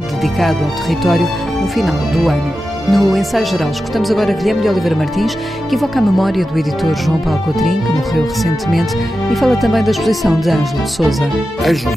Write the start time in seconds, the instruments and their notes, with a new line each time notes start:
Already playing: viola section F3 A#3, violin section D4 D5 F5, cello section F4
0.13 double bass section G1, viola section G3 A#3, cello section E4, violin section G4 A#4 G5
0.41 viola section E3 G3, violin section E4 G4
0.67 viola section G3 A#3, violin section G4 A#4 A#5
0.93 double bass section A1, viola section A3 C#4, violin section C#4 A4 A5, cello section C#4
1.20 viola section E3 A3, violin section E4 C#5
1.46 viola section A3 C#4, violin section C#4 A4 G5
1.73 double bass section D2, viola section F3 D4, violin section D4 A4 F5, cello section D4
1.99 viola section D3 A3, violin section F4 D5 E5
2.27 viola section F3 D4, violin section D4 A4 D5
2.53 double bass section D2, viola section D3 A3, violin section F4 D5 F5, cello section F4
2.80 viola section F3 D4, violin section D4 A4, cello section D4
3.08 viola section D3 A3, cello section F4, violin section F4 D5
3.34 double bass section G1, viola section G3 D4, cello section G4, violin section A#4 E5
3.62 viola section D3 A#3, violin section G4 D5
3.90 viola section G3 D4, violin section A#4 C5
4.18 double bass section G1, viola section D3 A#3, violin section G4 D5
4.46 viola section G3 D4, violin section A#4 C5
4.73 viola section D3 A#3, violin section G4 A#4 D5
5.00 double bass section A1, viola section E3 D4, violin section D4 A4, cello section E4
5.30 viola section D3 E4, violin section E4 D5
5.57 viola section E3 D4, violin section D4 A4
5.86 double bass section A1, viola section A3 C#4, violin section C#4 A4
6.14 viola section E3 A3, violin section E4 C#5
6.43 viola section A3 C#4, violin section C#4 A4
6.70 double bass section G1, cello section G2, viola section G3, violin section G4
6.98 double bass section F1, cello section F2, viola section F3, violin section F4
7.26 double bass section G1, cello section G2, viola section G3, violin section G4
7.54 double bass section A1, cello section A2, viola section A3, violin section A4
7.80 double bass section A#1, cello section A#2, viola section A#3, violin section A#4
7.94 cello section C3, viola section C4, violin section C5
8.07 double bass section A#1, cello section A#2, viola section A#3, violin section A#4
8.34 double bass section A1, cello section A2, viola section A3, violin section A4
8.62 double bass section G1, cello section G2, viola section G3, violin section G4
8.75 cello section A2, viola section A3, violin section A4
8.88 double bass section A#1, cello section A#2, viola section A#3, violin section A#4
9.15 double bass section G1, cello section G2, viola section G3, violin section G4
9.96 cello section C#2, double bass section C#2, viola section A3 E4, violin section F4 E5
10.22 cello section C#2, double bass section C#2, viola section A3 E4, violin section E4 E5
10.49 cello section C#2, double bass section C#2, viola section A3 E4, violin section F4 E5
10.75 double bass section C#2, cello section C#2, viola section A3 E4, violin section G4 E5
11.03 cello section C#2, double bass section C#2, viola section A3 E4, violin section A4 E5
11.17 violin section A#4
11.30 cello section C#2, double bass section C#2, viola section A3 E4, violin section A4 E5
11.58 cello section D2, double bass section D2, viola section A3 F4, violin section G4 D5
11.85 cello section D2, double bass section D2, viola section A3 F4, violin section F4 D5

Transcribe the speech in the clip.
dedicado ao território no final do ano. No ensaio geral, escutamos agora Guilherme de Oliveira Martins, que evoca a memória do editor João Paulo Coutrinho, que morreu recentemente, e fala também da exposição de Ângelo de Souza. Ângelo